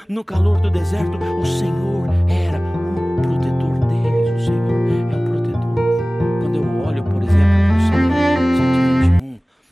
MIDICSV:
0, 0, Header, 1, 3, 480
1, 0, Start_track
1, 0, Key_signature, -1, "major"
1, 0, Tempo, 433526
1, 375, Time_signature, 4, 2, 24, 8
1, 10181, End_track
2, 0, Start_track
2, 0, Title_t, "Steel-string acoustic guitar"
2, 0, Program_c, 0, 25
2, 366, Note_on_c, 0, 41, 55
2, 606, Note_on_c, 0, 69, 49
2, 858, Note_on_c, 0, 67, 46
2, 1098, Note_on_c, 0, 53, 47
2, 1334, Note_off_c, 0, 69, 0
2, 1338, Note_on_c, 0, 69, 46
2, 1578, Note_on_c, 0, 48, 46
2, 1825, Note_on_c, 0, 60, 45
2, 2275, Note_off_c, 0, 69, 0
2, 2277, Note_off_c, 0, 60, 0
2, 2288, Note_off_c, 0, 41, 0
2, 2301, Note_on_c, 0, 41, 60
2, 2303, Note_off_c, 0, 48, 0
2, 2334, Note_off_c, 0, 67, 0
2, 2542, Note_on_c, 0, 69, 45
2, 2791, Note_on_c, 0, 67, 45
2, 3030, Note_off_c, 0, 53, 0
2, 3035, Note_on_c, 0, 53, 46
2, 3266, Note_off_c, 0, 69, 0
2, 3284, Note_on_c, 0, 69, 44
2, 3516, Note_on_c, 0, 48, 50
2, 3766, Note_on_c, 0, 60, 42
2, 4208, Note_off_c, 0, 69, 0
2, 4209, Note_off_c, 0, 60, 0
2, 4220, Note_off_c, 0, 41, 0
2, 4225, Note_on_c, 0, 46, 61
2, 4233, Note_off_c, 0, 48, 0
2, 4476, Note_on_c, 0, 70, 46
2, 4713, Note_off_c, 0, 67, 0
2, 4717, Note_on_c, 0, 67, 45
2, 4942, Note_off_c, 0, 53, 0
2, 4946, Note_on_c, 0, 53, 52
2, 5189, Note_off_c, 0, 70, 0
2, 5194, Note_off_c, 0, 67, 0
2, 5194, Note_on_c, 0, 67, 49
2, 5411, Note_off_c, 0, 53, 0
2, 5424, Note_on_c, 0, 53, 47
2, 5674, Note_on_c, 0, 62, 43
2, 6116, Note_off_c, 0, 46, 0
2, 6121, Note_off_c, 0, 62, 0
2, 6132, Note_on_c, 0, 46, 64
2, 6380, Note_off_c, 0, 67, 0
2, 6384, Note_on_c, 0, 70, 54
2, 6626, Note_on_c, 0, 67, 47
2, 6659, Note_off_c, 0, 53, 0
2, 6864, Note_on_c, 0, 53, 46
2, 7094, Note_off_c, 0, 67, 0
2, 7103, Note_off_c, 0, 70, 0
2, 7107, Note_on_c, 0, 67, 44
2, 7322, Note_off_c, 0, 53, 0
2, 7336, Note_on_c, 0, 53, 50
2, 7568, Note_off_c, 0, 46, 0
2, 7572, Note_on_c, 0, 45, 47
2, 7808, Note_off_c, 0, 45, 0
2, 7813, Note_on_c, 0, 43, 54
2, 8028, Note_off_c, 0, 53, 0
2, 8054, Note_off_c, 0, 43, 0
2, 8058, Note_on_c, 0, 41, 57
2, 8540, Note_off_c, 0, 67, 0
2, 8554, Note_on_c, 0, 67, 44
2, 8774, Note_on_c, 0, 53, 45
2, 8780, Note_on_c, 0, 69, 51
2, 9032, Note_on_c, 0, 60, 43
2, 9264, Note_off_c, 0, 67, 0
2, 9268, Note_on_c, 0, 67, 42
2, 9497, Note_off_c, 0, 69, 0
2, 9501, Note_on_c, 0, 48, 48
2, 9513, Note_on_c, 0, 69, 51
2, 9740, Note_off_c, 0, 67, 0
2, 9745, Note_on_c, 0, 67, 49
2, 9953, Note_off_c, 0, 60, 0
2, 9954, Note_off_c, 0, 69, 0
2, 9964, Note_off_c, 0, 41, 0
2, 9977, Note_off_c, 0, 48, 0
2, 9977, Note_on_c, 0, 41, 58
2, 10010, Note_off_c, 0, 67, 0
2, 10181, Note_off_c, 0, 41, 0
2, 10181, Note_off_c, 0, 53, 0
2, 10181, End_track
3, 0, Start_track
3, 0, Title_t, "Cello"
3, 0, Program_c, 1, 42
3, 8057, Note_on_c, 1, 55, 70
3, 8523, Note_on_c, 1, 57, 69
3, 8540, Note_off_c, 1, 55, 0
3, 8770, Note_on_c, 1, 60, 70
3, 8787, Note_off_c, 1, 57, 0
3, 8989, Note_off_c, 1, 60, 0
3, 8995, Note_on_c, 1, 62, 86
3, 9251, Note_on_c, 1, 60, 75
3, 9267, Note_off_c, 1, 62, 0
3, 9969, Note_on_c, 1, 53, 72
3, 9985, Note_off_c, 1, 60, 0
3, 10181, Note_off_c, 1, 53, 0
3, 10181, End_track
0, 0, End_of_file